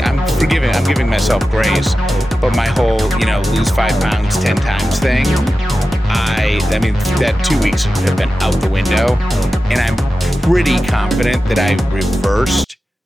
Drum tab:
HH |x-oxx-oxx-oxx-ox|x-oxx-oxx-oxx-ox|x-oxx-oxx-oxx-ox|x-oxx-oxx-oxx-ox|
BD |o---o---o---o---|o---o-o-o---o---|o---o---o---o---|o---o-o-o---o---|

HH |x-oxx-oxx-oxx-ox|x-oxx-oxx-oxx-ox|x-oxx-oxx-oxx-ox|
BD |o---o---o---o---|o---o-o-o---o---|o---o---o---o---|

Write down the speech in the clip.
I'm forgiving. I'm giving myself grace, but my whole you know lose five pounds ten times thing. Mhm. I I mean that two weeks have been out the window, and I'm pretty confident that I reversed